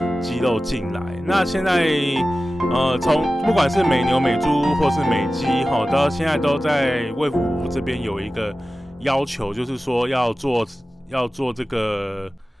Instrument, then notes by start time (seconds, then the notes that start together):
grand piano
Already playing: F2 F3 A3 C4 E5 F5
0.40 F3 A3 C4
0.83 F2
1.27 F3 A3 C4
1.73 F3 A3 C4
2.16 F2 A5
2.60 F3 A3 C4 C6
3.02 F3 A3 C4 A5
3.24 G5
3.44 F2 F5
3.73 G5
3.84 F3 A3 C4 A5
4.03 G5
4.24 F3 A3 C4 F5
4.43 A5
4.63 F2 A#5
4.83 G5
5.03 E3 A#3 C4 A5
5.44 E3 A#3 C4 G5
5.66 F5
5.87 F2 G5
6.33 E3 A#3 C4
6.82 E3 A#3 C4
7.33 F1 C2 F3 A3 C4 F4 F5